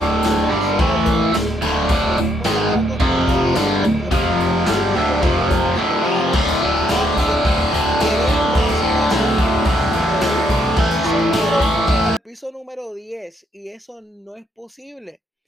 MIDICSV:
0, 0, Header, 1, 4, 480
1, 0, Start_track
1, 0, Tempo, 555042
1, 1644, Time_signature, 4, 2, 24, 8
1, 10523, End_track
2, 0, Start_track
2, 0, Title_t, "Overdriven electric guitar"
2, 0, Program_c, 0, 29
2, 0, Note_on_c, 0, 38, 96
2, 0, Note_on_c, 0, 45, 118
2, 0, Note_on_c, 0, 50, 106
2, 418, Note_off_c, 0, 38, 0
2, 421, Note_on_c, 0, 43, 88
2, 426, Note_off_c, 0, 50, 0
2, 433, Note_off_c, 0, 45, 0
2, 437, Note_on_c, 0, 50, 79
2, 442, Note_on_c, 0, 55, 86
2, 665, Note_off_c, 0, 43, 0
2, 673, Note_off_c, 0, 50, 0
2, 675, Note_off_c, 0, 55, 0
2, 680, Note_on_c, 0, 45, 85
2, 690, Note_on_c, 0, 52, 85
2, 696, Note_on_c, 0, 57, 94
2, 1147, Note_off_c, 0, 45, 0
2, 1154, Note_off_c, 0, 52, 0
2, 1157, Note_on_c, 0, 38, 61
2, 1157, Note_on_c, 0, 45, 75
2, 1163, Note_off_c, 0, 57, 0
2, 1352, Note_off_c, 0, 38, 0
2, 1352, Note_off_c, 0, 45, 0
2, 1401, Note_on_c, 0, 38, 104
2, 1413, Note_on_c, 0, 45, 112
2, 1419, Note_on_c, 0, 50, 99
2, 1627, Note_off_c, 0, 38, 0
2, 1638, Note_on_c, 0, 38, 94
2, 1639, Note_off_c, 0, 45, 0
2, 1644, Note_off_c, 0, 50, 0
2, 1649, Note_on_c, 0, 45, 103
2, 1659, Note_on_c, 0, 50, 109
2, 1874, Note_off_c, 0, 38, 0
2, 1877, Note_off_c, 0, 45, 0
2, 1884, Note_off_c, 0, 50, 0
2, 1886, Note_on_c, 0, 38, 72
2, 1888, Note_on_c, 0, 45, 73
2, 2077, Note_off_c, 0, 38, 0
2, 2078, Note_off_c, 0, 45, 0
2, 2116, Note_on_c, 0, 44, 101
2, 2126, Note_on_c, 0, 51, 104
2, 2129, Note_on_c, 0, 56, 104
2, 2353, Note_off_c, 0, 44, 0
2, 2358, Note_off_c, 0, 51, 0
2, 2360, Note_off_c, 0, 56, 0
2, 2361, Note_on_c, 0, 38, 66
2, 2369, Note_on_c, 0, 45, 61
2, 2555, Note_off_c, 0, 38, 0
2, 2559, Note_off_c, 0, 45, 0
2, 2598, Note_on_c, 0, 41, 102
2, 2601, Note_on_c, 0, 48, 102
2, 2612, Note_on_c, 0, 53, 87
2, 3074, Note_off_c, 0, 41, 0
2, 3076, Note_off_c, 0, 48, 0
2, 3079, Note_on_c, 0, 43, 91
2, 3081, Note_off_c, 0, 53, 0
2, 3085, Note_on_c, 0, 50, 96
2, 3087, Note_on_c, 0, 55, 102
2, 3315, Note_off_c, 0, 43, 0
2, 3317, Note_off_c, 0, 50, 0
2, 3319, Note_off_c, 0, 55, 0
2, 3322, Note_on_c, 0, 45, 77
2, 3324, Note_on_c, 0, 38, 77
2, 3515, Note_off_c, 0, 45, 0
2, 3516, Note_off_c, 0, 38, 0
2, 3553, Note_on_c, 0, 41, 92
2, 3557, Note_on_c, 0, 48, 111
2, 3569, Note_on_c, 0, 53, 108
2, 4024, Note_off_c, 0, 41, 0
2, 4026, Note_off_c, 0, 48, 0
2, 4028, Note_on_c, 0, 43, 94
2, 4029, Note_on_c, 0, 50, 90
2, 4037, Note_off_c, 0, 53, 0
2, 4041, Note_on_c, 0, 55, 124
2, 4268, Note_off_c, 0, 43, 0
2, 4269, Note_off_c, 0, 50, 0
2, 4275, Note_off_c, 0, 55, 0
2, 4277, Note_on_c, 0, 38, 92
2, 4281, Note_on_c, 0, 45, 82
2, 4294, Note_on_c, 0, 50, 88
2, 4505, Note_off_c, 0, 38, 0
2, 4509, Note_on_c, 0, 41, 86
2, 4510, Note_off_c, 0, 45, 0
2, 4513, Note_on_c, 0, 48, 89
2, 4516, Note_off_c, 0, 50, 0
2, 4519, Note_on_c, 0, 53, 100
2, 4983, Note_off_c, 0, 41, 0
2, 4987, Note_on_c, 0, 38, 84
2, 4991, Note_off_c, 0, 48, 0
2, 4994, Note_off_c, 0, 53, 0
2, 4994, Note_on_c, 0, 45, 91
2, 5000, Note_on_c, 0, 50, 97
2, 5213, Note_off_c, 0, 38, 0
2, 5217, Note_on_c, 0, 41, 96
2, 5225, Note_off_c, 0, 45, 0
2, 5229, Note_on_c, 0, 48, 98
2, 5231, Note_off_c, 0, 50, 0
2, 5234, Note_on_c, 0, 53, 104
2, 5462, Note_off_c, 0, 41, 0
2, 5468, Note_off_c, 0, 48, 0
2, 5471, Note_off_c, 0, 53, 0
2, 5474, Note_on_c, 0, 38, 92
2, 5483, Note_on_c, 0, 45, 117
2, 5492, Note_on_c, 0, 50, 115
2, 5713, Note_off_c, 0, 45, 0
2, 5719, Note_off_c, 0, 38, 0
2, 5722, Note_on_c, 0, 38, 82
2, 5724, Note_on_c, 0, 45, 96
2, 5734, Note_off_c, 0, 50, 0
2, 5738, Note_on_c, 0, 50, 90
2, 5959, Note_off_c, 0, 38, 0
2, 5959, Note_off_c, 0, 45, 0
2, 5962, Note_on_c, 0, 38, 86
2, 5970, Note_on_c, 0, 45, 101
2, 5973, Note_off_c, 0, 50, 0
2, 5976, Note_on_c, 0, 50, 96
2, 6201, Note_off_c, 0, 38, 0
2, 6204, Note_off_c, 0, 45, 0
2, 6205, Note_on_c, 0, 38, 84
2, 6210, Note_off_c, 0, 50, 0
2, 6213, Note_on_c, 0, 50, 100
2, 6214, Note_on_c, 0, 45, 87
2, 6416, Note_off_c, 0, 38, 0
2, 6426, Note_on_c, 0, 38, 90
2, 6427, Note_off_c, 0, 45, 0
2, 6432, Note_off_c, 0, 50, 0
2, 6437, Note_on_c, 0, 45, 106
2, 6443, Note_on_c, 0, 50, 106
2, 6656, Note_off_c, 0, 38, 0
2, 6667, Note_on_c, 0, 38, 93
2, 6668, Note_off_c, 0, 45, 0
2, 6675, Note_off_c, 0, 50, 0
2, 6678, Note_on_c, 0, 45, 93
2, 6685, Note_on_c, 0, 50, 101
2, 6903, Note_off_c, 0, 38, 0
2, 6913, Note_on_c, 0, 38, 87
2, 6916, Note_off_c, 0, 45, 0
2, 6916, Note_off_c, 0, 50, 0
2, 6926, Note_on_c, 0, 45, 84
2, 6927, Note_on_c, 0, 50, 106
2, 7140, Note_off_c, 0, 38, 0
2, 7146, Note_off_c, 0, 45, 0
2, 7150, Note_on_c, 0, 38, 101
2, 7154, Note_off_c, 0, 50, 0
2, 7156, Note_on_c, 0, 45, 92
2, 7165, Note_on_c, 0, 50, 103
2, 7379, Note_off_c, 0, 38, 0
2, 7389, Note_off_c, 0, 45, 0
2, 7389, Note_on_c, 0, 38, 104
2, 7397, Note_off_c, 0, 50, 0
2, 7400, Note_on_c, 0, 45, 99
2, 7408, Note_on_c, 0, 50, 96
2, 7613, Note_off_c, 0, 38, 0
2, 7620, Note_off_c, 0, 45, 0
2, 7623, Note_on_c, 0, 38, 91
2, 7625, Note_off_c, 0, 50, 0
2, 7631, Note_on_c, 0, 45, 90
2, 7636, Note_on_c, 0, 50, 109
2, 7863, Note_off_c, 0, 38, 0
2, 7871, Note_off_c, 0, 45, 0
2, 7873, Note_on_c, 0, 38, 84
2, 7877, Note_off_c, 0, 50, 0
2, 7882, Note_on_c, 0, 45, 98
2, 7888, Note_on_c, 0, 50, 99
2, 8103, Note_off_c, 0, 38, 0
2, 8110, Note_off_c, 0, 45, 0
2, 8113, Note_on_c, 0, 38, 77
2, 8115, Note_off_c, 0, 50, 0
2, 8121, Note_on_c, 0, 45, 79
2, 8126, Note_on_c, 0, 50, 82
2, 8344, Note_off_c, 0, 38, 0
2, 8349, Note_off_c, 0, 45, 0
2, 8354, Note_on_c, 0, 38, 97
2, 8360, Note_on_c, 0, 45, 105
2, 8363, Note_off_c, 0, 50, 0
2, 8373, Note_on_c, 0, 50, 113
2, 8570, Note_off_c, 0, 38, 0
2, 8580, Note_off_c, 0, 45, 0
2, 8581, Note_on_c, 0, 38, 91
2, 8584, Note_off_c, 0, 50, 0
2, 8590, Note_on_c, 0, 45, 104
2, 8594, Note_on_c, 0, 50, 108
2, 8827, Note_off_c, 0, 38, 0
2, 8828, Note_off_c, 0, 45, 0
2, 8837, Note_on_c, 0, 38, 91
2, 8839, Note_on_c, 0, 45, 95
2, 8844, Note_off_c, 0, 50, 0
2, 8854, Note_on_c, 0, 50, 103
2, 9071, Note_off_c, 0, 38, 0
2, 9081, Note_on_c, 0, 38, 98
2, 9082, Note_off_c, 0, 45, 0
2, 9082, Note_off_c, 0, 50, 0
2, 9093, Note_on_c, 0, 45, 110
2, 9093, Note_on_c, 0, 50, 110
2, 9306, Note_off_c, 0, 38, 0
2, 9307, Note_off_c, 0, 45, 0
2, 9312, Note_off_c, 0, 50, 0
2, 9317, Note_on_c, 0, 45, 106
2, 9328, Note_on_c, 0, 52, 104
2, 9337, Note_on_c, 0, 57, 111
2, 9542, Note_off_c, 0, 45, 0
2, 9552, Note_on_c, 0, 45, 96
2, 9555, Note_off_c, 0, 57, 0
2, 9559, Note_off_c, 0, 52, 0
2, 9562, Note_on_c, 0, 52, 94
2, 9565, Note_on_c, 0, 57, 90
2, 9770, Note_off_c, 0, 45, 0
2, 9781, Note_on_c, 0, 45, 89
2, 9785, Note_off_c, 0, 52, 0
2, 9788, Note_off_c, 0, 57, 0
2, 9789, Note_on_c, 0, 52, 102
2, 9799, Note_on_c, 0, 57, 100
2, 10010, Note_off_c, 0, 45, 0
2, 10020, Note_on_c, 0, 45, 76
2, 10029, Note_off_c, 0, 52, 0
2, 10032, Note_on_c, 0, 52, 87
2, 10033, Note_off_c, 0, 57, 0
2, 10043, Note_on_c, 0, 57, 96
2, 10256, Note_off_c, 0, 45, 0
2, 10267, Note_on_c, 0, 45, 92
2, 10268, Note_off_c, 0, 52, 0
2, 10273, Note_off_c, 0, 57, 0
2, 10278, Note_on_c, 0, 52, 103
2, 10284, Note_on_c, 0, 57, 110
2, 10506, Note_off_c, 0, 45, 0
2, 10517, Note_off_c, 0, 52, 0
2, 10523, Note_off_c, 0, 57, 0
2, 10523, End_track
3, 0, Start_track
3, 0, Title_t, "Picked electric bass"
3, 0, Program_c, 1, 34
3, 0, Note_on_c, 1, 26, 101
3, 415, Note_off_c, 1, 26, 0
3, 453, Note_on_c, 1, 31, 91
3, 671, Note_off_c, 1, 31, 0
3, 688, Note_on_c, 1, 33, 98
3, 1133, Note_off_c, 1, 33, 0
3, 1169, Note_on_c, 1, 26, 83
3, 1390, Note_off_c, 1, 26, 0
3, 1403, Note_on_c, 1, 26, 103
3, 1627, Note_off_c, 1, 26, 0
3, 1639, Note_on_c, 1, 26, 105
3, 1865, Note_off_c, 1, 26, 0
3, 1884, Note_on_c, 1, 26, 77
3, 2108, Note_off_c, 1, 26, 0
3, 2121, Note_on_c, 1, 32, 88
3, 2346, Note_off_c, 1, 32, 0
3, 2361, Note_on_c, 1, 26, 75
3, 2586, Note_off_c, 1, 26, 0
3, 2597, Note_on_c, 1, 29, 98
3, 3047, Note_off_c, 1, 29, 0
3, 3078, Note_on_c, 1, 31, 108
3, 3304, Note_off_c, 1, 31, 0
3, 3327, Note_on_c, 1, 26, 83
3, 3549, Note_off_c, 1, 26, 0
3, 3563, Note_on_c, 1, 29, 115
3, 4010, Note_off_c, 1, 29, 0
3, 4056, Note_on_c, 1, 31, 92
3, 4273, Note_off_c, 1, 31, 0
3, 4295, Note_on_c, 1, 26, 86
3, 4513, Note_off_c, 1, 26, 0
3, 4525, Note_on_c, 1, 29, 90
3, 4971, Note_off_c, 1, 29, 0
3, 5483, Note_on_c, 1, 26, 110
3, 5655, Note_off_c, 1, 26, 0
3, 5734, Note_on_c, 1, 26, 95
3, 5902, Note_off_c, 1, 26, 0
3, 5972, Note_on_c, 1, 26, 92
3, 6141, Note_off_c, 1, 26, 0
3, 6204, Note_on_c, 1, 26, 85
3, 6375, Note_off_c, 1, 26, 0
3, 6446, Note_on_c, 1, 26, 83
3, 6617, Note_off_c, 1, 26, 0
3, 6689, Note_on_c, 1, 26, 92
3, 6859, Note_off_c, 1, 26, 0
3, 6924, Note_on_c, 1, 26, 97
3, 7268, Note_off_c, 1, 26, 0
3, 7397, Note_on_c, 1, 26, 99
3, 7570, Note_off_c, 1, 26, 0
3, 7648, Note_on_c, 1, 26, 92
3, 7818, Note_off_c, 1, 26, 0
3, 7891, Note_on_c, 1, 36, 91
3, 8060, Note_off_c, 1, 36, 0
3, 8118, Note_on_c, 1, 26, 80
3, 8291, Note_off_c, 1, 26, 0
3, 8355, Note_on_c, 1, 36, 100
3, 8529, Note_off_c, 1, 36, 0
3, 8597, Note_on_c, 1, 33, 98
3, 8770, Note_off_c, 1, 33, 0
3, 8838, Note_on_c, 1, 38, 97
3, 9011, Note_off_c, 1, 38, 0
3, 9076, Note_on_c, 1, 36, 94
3, 9250, Note_off_c, 1, 36, 0
3, 9318, Note_on_c, 1, 33, 111
3, 9491, Note_off_c, 1, 33, 0
3, 9560, Note_on_c, 1, 33, 90
3, 9732, Note_off_c, 1, 33, 0
3, 9800, Note_on_c, 1, 33, 91
3, 9972, Note_off_c, 1, 33, 0
3, 10038, Note_on_c, 1, 33, 90
3, 10211, Note_off_c, 1, 33, 0
3, 10278, Note_on_c, 1, 33, 97
3, 10451, Note_off_c, 1, 33, 0
3, 10523, End_track
4, 0, Start_track
4, 0, Title_t, "Drums"
4, 197, Note_on_c, 9, 54, 95
4, 211, Note_on_c, 9, 49, 67
4, 219, Note_on_c, 9, 38, 108
4, 283, Note_off_c, 9, 54, 0
4, 297, Note_off_c, 9, 49, 0
4, 305, Note_off_c, 9, 38, 0
4, 684, Note_on_c, 9, 49, 63
4, 685, Note_on_c, 9, 36, 119
4, 770, Note_off_c, 9, 49, 0
4, 771, Note_off_c, 9, 36, 0
4, 916, Note_on_c, 9, 54, 86
4, 923, Note_on_c, 9, 36, 81
4, 1003, Note_off_c, 9, 54, 0
4, 1010, Note_off_c, 9, 36, 0
4, 1159, Note_on_c, 9, 54, 94
4, 1161, Note_on_c, 9, 49, 63
4, 1169, Note_on_c, 9, 38, 117
4, 1246, Note_off_c, 9, 54, 0
4, 1248, Note_off_c, 9, 49, 0
4, 1256, Note_off_c, 9, 38, 0
4, 1400, Note_on_c, 9, 54, 76
4, 1486, Note_off_c, 9, 54, 0
4, 1634, Note_on_c, 9, 49, 56
4, 1636, Note_on_c, 9, 54, 84
4, 1639, Note_on_c, 9, 36, 106
4, 1720, Note_off_c, 9, 49, 0
4, 1723, Note_off_c, 9, 54, 0
4, 1726, Note_off_c, 9, 36, 0
4, 1884, Note_on_c, 9, 54, 83
4, 1971, Note_off_c, 9, 54, 0
4, 2111, Note_on_c, 9, 49, 51
4, 2118, Note_on_c, 9, 38, 112
4, 2126, Note_on_c, 9, 54, 89
4, 2197, Note_off_c, 9, 49, 0
4, 2205, Note_off_c, 9, 38, 0
4, 2212, Note_off_c, 9, 54, 0
4, 2591, Note_on_c, 9, 49, 59
4, 2597, Note_on_c, 9, 36, 114
4, 2678, Note_off_c, 9, 49, 0
4, 2683, Note_off_c, 9, 36, 0
4, 2835, Note_on_c, 9, 36, 84
4, 2843, Note_on_c, 9, 54, 79
4, 2921, Note_off_c, 9, 36, 0
4, 2930, Note_off_c, 9, 54, 0
4, 3073, Note_on_c, 9, 49, 68
4, 3080, Note_on_c, 9, 54, 94
4, 3081, Note_on_c, 9, 38, 110
4, 3159, Note_off_c, 9, 49, 0
4, 3166, Note_off_c, 9, 54, 0
4, 3167, Note_off_c, 9, 38, 0
4, 3326, Note_on_c, 9, 54, 70
4, 3412, Note_off_c, 9, 54, 0
4, 3556, Note_on_c, 9, 49, 64
4, 3557, Note_on_c, 9, 36, 105
4, 3562, Note_on_c, 9, 54, 81
4, 3643, Note_off_c, 9, 49, 0
4, 3644, Note_off_c, 9, 36, 0
4, 3648, Note_off_c, 9, 54, 0
4, 3809, Note_on_c, 9, 54, 71
4, 3895, Note_off_c, 9, 54, 0
4, 4032, Note_on_c, 9, 49, 65
4, 4040, Note_on_c, 9, 38, 122
4, 4046, Note_on_c, 9, 54, 88
4, 4119, Note_off_c, 9, 49, 0
4, 4127, Note_off_c, 9, 38, 0
4, 4132, Note_off_c, 9, 54, 0
4, 4286, Note_on_c, 9, 54, 25
4, 4372, Note_off_c, 9, 54, 0
4, 4518, Note_on_c, 9, 54, 28
4, 4520, Note_on_c, 9, 49, 62
4, 4523, Note_on_c, 9, 36, 119
4, 4605, Note_off_c, 9, 54, 0
4, 4606, Note_off_c, 9, 49, 0
4, 4609, Note_off_c, 9, 36, 0
4, 4761, Note_on_c, 9, 54, 80
4, 4762, Note_on_c, 9, 36, 84
4, 4847, Note_off_c, 9, 54, 0
4, 4848, Note_off_c, 9, 36, 0
4, 5475, Note_on_c, 9, 57, 121
4, 5480, Note_on_c, 9, 36, 114
4, 5487, Note_on_c, 9, 54, 35
4, 5562, Note_off_c, 9, 57, 0
4, 5567, Note_off_c, 9, 36, 0
4, 5573, Note_off_c, 9, 54, 0
4, 5608, Note_on_c, 9, 54, 82
4, 5695, Note_off_c, 9, 54, 0
4, 5848, Note_on_c, 9, 54, 31
4, 5935, Note_off_c, 9, 54, 0
4, 5953, Note_on_c, 9, 46, 65
4, 5961, Note_on_c, 9, 38, 127
4, 5965, Note_on_c, 9, 54, 106
4, 6039, Note_off_c, 9, 46, 0
4, 6047, Note_off_c, 9, 38, 0
4, 6051, Note_off_c, 9, 54, 0
4, 6201, Note_on_c, 9, 36, 78
4, 6206, Note_on_c, 9, 54, 85
4, 6287, Note_off_c, 9, 36, 0
4, 6292, Note_off_c, 9, 54, 0
4, 6443, Note_on_c, 9, 36, 115
4, 6444, Note_on_c, 9, 46, 63
4, 6457, Note_on_c, 9, 54, 31
4, 6529, Note_off_c, 9, 36, 0
4, 6531, Note_off_c, 9, 46, 0
4, 6543, Note_off_c, 9, 54, 0
4, 6575, Note_on_c, 9, 54, 33
4, 6662, Note_off_c, 9, 54, 0
4, 6694, Note_on_c, 9, 54, 86
4, 6780, Note_off_c, 9, 54, 0
4, 6921, Note_on_c, 9, 54, 95
4, 6922, Note_on_c, 9, 46, 69
4, 6930, Note_on_c, 9, 38, 116
4, 7008, Note_off_c, 9, 46, 0
4, 7008, Note_off_c, 9, 54, 0
4, 7016, Note_off_c, 9, 38, 0
4, 7160, Note_on_c, 9, 36, 77
4, 7167, Note_on_c, 9, 54, 86
4, 7246, Note_off_c, 9, 36, 0
4, 7253, Note_off_c, 9, 54, 0
4, 7276, Note_on_c, 9, 54, 26
4, 7362, Note_off_c, 9, 54, 0
4, 7392, Note_on_c, 9, 46, 61
4, 7397, Note_on_c, 9, 36, 109
4, 7407, Note_on_c, 9, 54, 32
4, 7479, Note_off_c, 9, 46, 0
4, 7484, Note_off_c, 9, 36, 0
4, 7493, Note_off_c, 9, 54, 0
4, 7514, Note_on_c, 9, 54, 77
4, 7600, Note_off_c, 9, 54, 0
4, 7759, Note_on_c, 9, 54, 26
4, 7846, Note_off_c, 9, 54, 0
4, 7872, Note_on_c, 9, 46, 71
4, 7873, Note_on_c, 9, 54, 87
4, 7880, Note_on_c, 9, 38, 112
4, 7959, Note_off_c, 9, 46, 0
4, 7959, Note_off_c, 9, 54, 0
4, 7966, Note_off_c, 9, 38, 0
4, 8115, Note_on_c, 9, 36, 92
4, 8118, Note_on_c, 9, 54, 68
4, 8202, Note_off_c, 9, 36, 0
4, 8204, Note_off_c, 9, 54, 0
4, 8239, Note_on_c, 9, 54, 29
4, 8326, Note_off_c, 9, 54, 0
4, 8345, Note_on_c, 9, 46, 67
4, 8353, Note_on_c, 9, 36, 127
4, 8368, Note_on_c, 9, 54, 27
4, 8431, Note_off_c, 9, 46, 0
4, 8439, Note_off_c, 9, 36, 0
4, 8454, Note_off_c, 9, 54, 0
4, 8479, Note_on_c, 9, 54, 31
4, 8565, Note_off_c, 9, 54, 0
4, 8589, Note_on_c, 9, 54, 76
4, 8675, Note_off_c, 9, 54, 0
4, 8829, Note_on_c, 9, 46, 70
4, 8831, Note_on_c, 9, 54, 97
4, 8837, Note_on_c, 9, 38, 122
4, 8916, Note_off_c, 9, 46, 0
4, 8918, Note_off_c, 9, 54, 0
4, 8924, Note_off_c, 9, 38, 0
4, 9074, Note_on_c, 9, 36, 76
4, 9080, Note_on_c, 9, 54, 83
4, 9161, Note_off_c, 9, 36, 0
4, 9166, Note_off_c, 9, 54, 0
4, 9199, Note_on_c, 9, 54, 29
4, 9285, Note_off_c, 9, 54, 0
4, 9309, Note_on_c, 9, 57, 97
4, 9314, Note_on_c, 9, 36, 119
4, 9323, Note_on_c, 9, 54, 33
4, 9395, Note_off_c, 9, 57, 0
4, 9401, Note_off_c, 9, 36, 0
4, 9410, Note_off_c, 9, 54, 0
4, 9433, Note_on_c, 9, 54, 83
4, 9520, Note_off_c, 9, 54, 0
4, 9678, Note_on_c, 9, 54, 31
4, 9765, Note_off_c, 9, 54, 0
4, 9796, Note_on_c, 9, 46, 62
4, 9801, Note_on_c, 9, 54, 102
4, 9804, Note_on_c, 9, 38, 119
4, 9883, Note_off_c, 9, 46, 0
4, 9887, Note_off_c, 9, 54, 0
4, 9890, Note_off_c, 9, 38, 0
4, 10036, Note_on_c, 9, 36, 86
4, 10045, Note_on_c, 9, 54, 81
4, 10122, Note_off_c, 9, 36, 0
4, 10132, Note_off_c, 9, 54, 0
4, 10267, Note_on_c, 9, 46, 64
4, 10275, Note_on_c, 9, 36, 124
4, 10287, Note_on_c, 9, 54, 31
4, 10353, Note_off_c, 9, 46, 0
4, 10362, Note_off_c, 9, 36, 0
4, 10374, Note_off_c, 9, 54, 0
4, 10412, Note_on_c, 9, 54, 35
4, 10498, Note_off_c, 9, 54, 0
4, 10523, End_track
0, 0, End_of_file